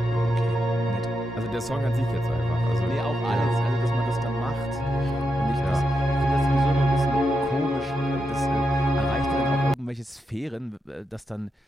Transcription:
Already playing: A#1 A#2 F4 A#4 C#5 F5 A#5 F6
0.13 A#2 C6
0.55 A#5
0.92 A#3
1.68 A#1 A#2 F4 A#4 C#5 F5 A#5
2.08 A#2
2.47 A#2
2.86 A#2
3.24 A#2
3.28 G#5
4.03 A#3
4.42 A#3
4.79 C#2 C#3 F4 C#5 F5 G#5
5.19 C#3
5.58 C#3
5.96 C#3
6.35 C#3 D#6
6.75 C#3
7.13 C#4 A4 G#5
7.53 C#4
7.90 C#2 C#3 F4 C#5 F5 G#5
8.31 C#3
8.70 C#3
9.09 C#3
9.47 C#3

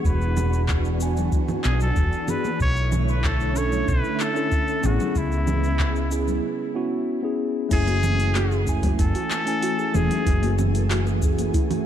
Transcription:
Already playing: E3 B3 D4 F#4 G#4
0.05 E1 D4 B4, kick, shaker
0.21 shaker
0.37 high conga, low conga, shaker
0.53 shaker
0.69 kick, clap, shaker
0.85 shaker
0.98 B3 D4 F#4, shaker
1.02 G#5
1.17 low conga, shaker
1.32 kick, shaker
1.49 high conga, low conga, shaker
1.64 B1 G#4, clap, shaker
1.80 A4, low conga, shaker
1.96 E1, kick, shaker
2.13 shaker
2.27 B3 D4 F#4 G#4 B4, low conga, shaker
2.44 high conga, shaker
2.60 B1 D3 A3 E4 C#5, kick, shaker
2.76 shaker
2.92 low conga, shaker
3.06 C#5, shaker
3.10 B4
3.24 A4, kick, clap, shaker
3.40 shaker
3.54 C#4 D4 E4 C#5, shaker
3.58 A4
3.72 low conga, shaker
3.88 B1 B4, kick, shaker
4.04 shaker
4.20 A4, clap, shaker
4.35 C#4 D4 E4 A4, shaker
4.52 kick, shaker
4.68 shaker
4.81 A1 B3 C#4 E4, low conga, shaker
4.85 F#4 G#4
5.00 low conga, shaker
5.16 C#2 C#3 G#3 B3 E4, kick, shaker
5.32 shaker
5.47 high conga, low conga, shaker
5.64 shaker
5.79 kick, clap, shaker
5.96 shaker
6.10 B3 C#4 E4 G#4, shaker
6.27 low conga, shaker
6.74 B3 C#4 E4 F#4
7.22 B3 C#4 E4 G#4
7.69 F#1 E3 A3 C#4 E4 F#4 G#4 G#5, kick, open hi-hat, crash, shaker
7.73 G#4
7.88 F#4, open hi-hat, high conga, shaker
8.03 low conga, shaker
8.20 open hi-hat, shaker
8.35 F#4, clap, open hi-hat, high conga, shaker
8.52 G#4, shaker
8.65 A3 C#4 E4, kick, shaker
8.69 G#5
8.83 kick, open hi-hat, high conga, low conga, shaker
8.99 F#1 E4 A4, kick, open hi-hat, shaker
9.15 F#4, open hi-hat, shaker
9.31 clap, high conga, shaker
9.46 A3 C#4 E4 G#5, open hi-hat, shaker
9.63 F#4, open hi-hat, shaker
9.79 G#4, shaker
9.92 E1 A3 C#4 E4 G#4, high conga, low conga, shaker
9.97 G#4
10.11 open hi-hat, low conga, shaker
10.26 F#1 E4, kick, open hi-hat, shaker
10.43 F#4, open hi-hat, high conga, shaker
10.59 low conga, shaker
10.75 open hi-hat, shaker
10.90 F#4, clap, open hi-hat, high conga, shaker
11.07 G#4, shaker
11.20 A3 C#4 E4, kick, shaker
11.24 G#4
11.39 open hi-hat, high conga, shaker
11.54 E4, kick, open hi-hat, shaker
11.70 F#4, open hi-hat, low conga, shaker

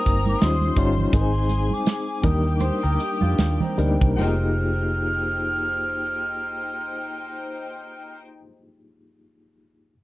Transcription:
Already playing: G3 A#3 C4 D#4 A#4 A#5 D#6
0.06 G1, kick, closed hi-hat, muted conga
0.25 D#6, closed hi-hat, high conga
0.41 D#2 G3 C#4 D#4 F4 C5 C6, snare, closed hi-hat, muted conga
0.61 high conga
0.76 G1 G3 C#4 D#4 F4 C#5 C6, kick, closed hi-hat
0.98 low conga
1.13 G#1 G#3 C4 D#4 G#4 A#4 G#5 C6, kick, closed hi-hat, muted conga
1.21 C5
1.49 closed hi-hat, muted conga, high conga
1.70 D6, high conga
1.86 snare, closed hi-hat, muted conga
2.23 D#2 G3 A#3 D4 D#4 G4 A#4 G5 D#6, kick, closed hi-hat, muted conga, low conga
2.57 C5 D6, closed hi-hat, muted conga, high conga
2.64 D#6
2.83 D2 G4 A#4, closed hi-hat
2.99 D#4 G4, closed hi-hat
3.21 F2 D4 F4, high conga
3.38 D#2, snare, closed hi-hat, muted conga
3.60 C4 D#4, high conga, low conga
3.78 D2 G3 A#3 D4 D#4 A#4, closed hi-hat, muted conga
4.01 C2, kick, low conga
4.17 F1 A#3 D#4 F4 G4 C5 G5 F6, high conga
4.21 G#4

